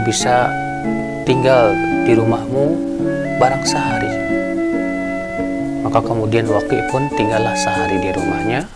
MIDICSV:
0, 0, Header, 1, 4, 480
1, 0, Start_track
1, 0, Tempo, 431655
1, 1416, Time_signature, 4, 2, 24, 8
1, 9590, End_track
2, 0, Start_track
2, 0, Title_t, "Flute"
2, 0, Program_c, 0, 73
2, 0, Note_on_c, 0, 78, 83
2, 202, Note_off_c, 0, 78, 0
2, 209, Note_on_c, 0, 78, 95
2, 938, Note_on_c, 0, 76, 79
2, 955, Note_off_c, 0, 78, 0
2, 1406, Note_off_c, 0, 76, 0
2, 1412, Note_on_c, 0, 81, 97
2, 1660, Note_on_c, 0, 79, 94
2, 1676, Note_off_c, 0, 81, 0
2, 2618, Note_off_c, 0, 79, 0
2, 3368, Note_on_c, 0, 73, 89
2, 3612, Note_on_c, 0, 76, 100
2, 3629, Note_off_c, 0, 73, 0
2, 4086, Note_on_c, 0, 81, 106
2, 4102, Note_off_c, 0, 76, 0
2, 4343, Note_on_c, 0, 78, 92
2, 4360, Note_off_c, 0, 81, 0
2, 4577, Note_on_c, 0, 76, 95
2, 4593, Note_off_c, 0, 78, 0
2, 5037, Note_off_c, 0, 76, 0
2, 5071, Note_on_c, 0, 76, 90
2, 6679, Note_off_c, 0, 76, 0
2, 7199, Note_on_c, 0, 74, 92
2, 7411, Note_off_c, 0, 74, 0
2, 7435, Note_on_c, 0, 78, 90
2, 7668, Note_on_c, 0, 81, 96
2, 7684, Note_off_c, 0, 78, 0
2, 7901, Note_off_c, 0, 81, 0
2, 7914, Note_on_c, 0, 81, 97
2, 8147, Note_on_c, 0, 80, 97
2, 8163, Note_off_c, 0, 81, 0
2, 9099, Note_on_c, 0, 79, 93
2, 9116, Note_off_c, 0, 80, 0
2, 9576, Note_off_c, 0, 79, 0
2, 9590, End_track
3, 0, Start_track
3, 0, Title_t, "Nylon-string guitar"
3, 0, Program_c, 1, 24
3, 0, Note_on_c, 1, 54, 63
3, 218, Note_on_c, 1, 57, 62
3, 225, Note_on_c, 1, 68, 64
3, 228, Note_on_c, 1, 64, 55
3, 427, Note_off_c, 1, 54, 0
3, 459, Note_on_c, 1, 49, 62
3, 899, Note_off_c, 1, 57, 0
3, 901, Note_off_c, 1, 64, 0
3, 902, Note_off_c, 1, 68, 0
3, 930, Note_on_c, 1, 57, 54
3, 935, Note_on_c, 1, 64, 60
3, 945, Note_on_c, 1, 68, 61
3, 1374, Note_off_c, 1, 57, 0
3, 1377, Note_off_c, 1, 64, 0
3, 1382, Note_off_c, 1, 68, 0
3, 1394, Note_off_c, 1, 49, 0
3, 1406, Note_on_c, 1, 52, 66
3, 1409, Note_on_c, 1, 55, 48
3, 1414, Note_on_c, 1, 62, 49
3, 1422, Note_on_c, 1, 66, 55
3, 1889, Note_off_c, 1, 55, 0
3, 1893, Note_off_c, 1, 62, 0
3, 1895, Note_off_c, 1, 66, 0
3, 2120, Note_on_c, 1, 55, 58
3, 2127, Note_on_c, 1, 61, 55
3, 2135, Note_on_c, 1, 64, 69
3, 2347, Note_off_c, 1, 52, 0
3, 2359, Note_on_c, 1, 45, 63
3, 2810, Note_off_c, 1, 55, 0
3, 2813, Note_off_c, 1, 61, 0
3, 2817, Note_off_c, 1, 64, 0
3, 2848, Note_on_c, 1, 55, 53
3, 2855, Note_on_c, 1, 61, 55
3, 2859, Note_on_c, 1, 64, 62
3, 3295, Note_off_c, 1, 55, 0
3, 3296, Note_off_c, 1, 61, 0
3, 3299, Note_off_c, 1, 64, 0
3, 3304, Note_off_c, 1, 45, 0
3, 3319, Note_on_c, 1, 54, 47
3, 3323, Note_on_c, 1, 50, 66
3, 3326, Note_on_c, 1, 61, 52
3, 3334, Note_on_c, 1, 64, 60
3, 4009, Note_off_c, 1, 54, 0
3, 4014, Note_off_c, 1, 61, 0
3, 4016, Note_off_c, 1, 64, 0
3, 4050, Note_on_c, 1, 54, 57
3, 4055, Note_on_c, 1, 61, 65
3, 4059, Note_on_c, 1, 64, 65
3, 4266, Note_off_c, 1, 50, 0
3, 4290, Note_on_c, 1, 45, 66
3, 4736, Note_off_c, 1, 54, 0
3, 4737, Note_off_c, 1, 61, 0
3, 4739, Note_off_c, 1, 64, 0
3, 4763, Note_on_c, 1, 54, 52
3, 4773, Note_on_c, 1, 61, 54
3, 4779, Note_on_c, 1, 64, 61
3, 5079, Note_off_c, 1, 54, 0
3, 5084, Note_off_c, 1, 61, 0
3, 5087, Note_off_c, 1, 64, 0
3, 5229, Note_off_c, 1, 45, 0
3, 5252, Note_on_c, 1, 54, 66
3, 5255, Note_on_c, 1, 61, 58
3, 5264, Note_on_c, 1, 64, 54
3, 5269, Note_on_c, 1, 70, 56
3, 5734, Note_off_c, 1, 61, 0
3, 5736, Note_off_c, 1, 64, 0
3, 5740, Note_off_c, 1, 70, 0
3, 5972, Note_on_c, 1, 61, 54
3, 5979, Note_on_c, 1, 64, 63
3, 5987, Note_on_c, 1, 70, 59
3, 6190, Note_off_c, 1, 54, 0
3, 6219, Note_on_c, 1, 49, 61
3, 6656, Note_off_c, 1, 61, 0
3, 6659, Note_off_c, 1, 64, 0
3, 6661, Note_off_c, 1, 70, 0
3, 6706, Note_on_c, 1, 61, 53
3, 6711, Note_on_c, 1, 64, 47
3, 6715, Note_on_c, 1, 70, 55
3, 7010, Note_off_c, 1, 61, 0
3, 7012, Note_off_c, 1, 64, 0
3, 7014, Note_off_c, 1, 70, 0
3, 7153, Note_off_c, 1, 49, 0
3, 7170, Note_on_c, 1, 59, 66
3, 7171, Note_on_c, 1, 62, 51
3, 7173, Note_on_c, 1, 69, 53
3, 7173, Note_on_c, 1, 73, 53
3, 7649, Note_off_c, 1, 69, 0
3, 7650, Note_off_c, 1, 62, 0
3, 7651, Note_off_c, 1, 73, 0
3, 7906, Note_on_c, 1, 62, 56
3, 7908, Note_on_c, 1, 69, 62
3, 7911, Note_on_c, 1, 73, 69
3, 8109, Note_off_c, 1, 59, 0
3, 8141, Note_on_c, 1, 54, 66
3, 8581, Note_off_c, 1, 62, 0
3, 8581, Note_off_c, 1, 69, 0
3, 8584, Note_off_c, 1, 73, 0
3, 8622, Note_on_c, 1, 62, 55
3, 8630, Note_on_c, 1, 73, 62
3, 8631, Note_on_c, 1, 69, 56
3, 8928, Note_off_c, 1, 62, 0
3, 8929, Note_off_c, 1, 69, 0
3, 8930, Note_off_c, 1, 73, 0
3, 9073, Note_off_c, 1, 54, 0
3, 9076, Note_on_c, 1, 62, 47
3, 9082, Note_on_c, 1, 52, 64
3, 9088, Note_on_c, 1, 67, 54
3, 9090, Note_on_c, 1, 71, 55
3, 9561, Note_off_c, 1, 62, 0
3, 9565, Note_off_c, 1, 67, 0
3, 9568, Note_off_c, 1, 71, 0
3, 9590, Note_off_c, 1, 52, 0
3, 9590, End_track
4, 0, Start_track
4, 0, Title_t, "Drums"
4, 7179, Note_on_c, 9, 82, 63
4, 7290, Note_off_c, 9, 82, 0
4, 7421, Note_on_c, 9, 82, 25
4, 7533, Note_off_c, 9, 82, 0
4, 7653, Note_on_c, 9, 82, 65
4, 7764, Note_off_c, 9, 82, 0
4, 7893, Note_on_c, 9, 82, 24
4, 8004, Note_off_c, 9, 82, 0
4, 8131, Note_on_c, 9, 82, 58
4, 8242, Note_off_c, 9, 82, 0
4, 8372, Note_on_c, 9, 82, 25
4, 8483, Note_off_c, 9, 82, 0
4, 8606, Note_on_c, 9, 82, 57
4, 8717, Note_off_c, 9, 82, 0
4, 8849, Note_on_c, 9, 82, 25
4, 8960, Note_off_c, 9, 82, 0
4, 9090, Note_on_c, 9, 82, 60
4, 9202, Note_off_c, 9, 82, 0
4, 9331, Note_on_c, 9, 82, 26
4, 9442, Note_off_c, 9, 82, 0
4, 9590, End_track
0, 0, End_of_file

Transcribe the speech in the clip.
bisa tinggal di rumahmu barang sehari. Maka kemudian Waqi pun tinggallah sehari di rumahnya